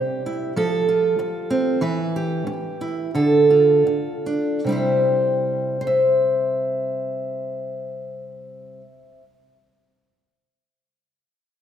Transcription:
Already playing: G3 G4 C5
0.26 E4
0.56 F3 A4
0.89 F4
1.19 muted steel-string acoustic guitar stroke
1.50 C4
1.81 E3 B4
2.16 G4
2.47 muted steel-string acoustic guitar stroke
2.81 E4
3.15 D3 A4
3.50 F4
3.87 muted steel-string acoustic guitar stroke
4.26 D4
4.64 C3 G3
4.69 E4 G4 C5
5.81 C5
5.87 E5

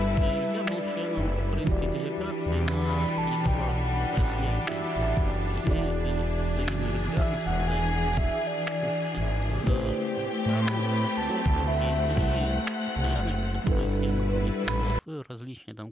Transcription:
Already playing: G1 G3 D4 E4 A4 B4 E5
0.17 kick
0.67 D5, finger snap
1.17 F#1
1.64 E1 E3 G3 D4 E4 F#4, kick
1.69 G4 D5
2.17 E2
2.46 E2
2.67 B5, finger snap
3.17 B1 A5
3.46 B1 G5, kick
3.68 F#5
4.17 A1, kick
4.65 E3 E4 F#4 G4 D5 E5, finger snap
4.96 A1
5.17 F#1, kick
5.64 E1 E3 E4 F#4 G#4, kick
5.69 G#4 D5
6.67 F#1, finger snap
7.17 E5, kick
7.46 E1 F#5
7.67 G#5
8.17 E5, kick
8.47 D5
8.67 D5, finger snap
9.17 G#1
9.64 A1 A3 C4 E4 G4, kick
9.70 B4 C5
10.17 A2
10.46 A2
10.61 C6
10.67 B5, finger snap
11.17 D2 A5
11.46 D2, kick
11.67 E5 F#5
12.17 C2, kick
12.67 finger snap
12.96 C2
13.17 F#1
13.64 G1 G3 D4 E4 B4, kick
13.69 A4 B4
14.67 A1 B5, finger snap

